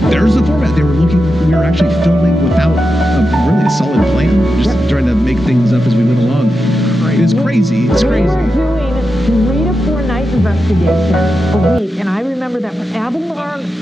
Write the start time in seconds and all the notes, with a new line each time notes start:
Already playing: E3
0.02 D2 D3 A3 B3 D4 E4 F#4
0.07 F#4 B4
1.53 E5
1.79 D5
2.02 D5
2.51 D2 E5
2.77 F#5
3.00 F#5
3.33 A5
3.49 D3
3.66 A5
3.95 B1 B2 D3 A3 D4 E4 C#5
4.00 E4 C#5
4.74 D2
5.10 B1
5.46 B2
7.89 A1 A2 C#3 A3 B3 C#4 G4
7.94 G4 B4
9.88 C#4
10.37 E2
10.87 B4 E5
11.13 C#5 F#5
11.63 B4 E5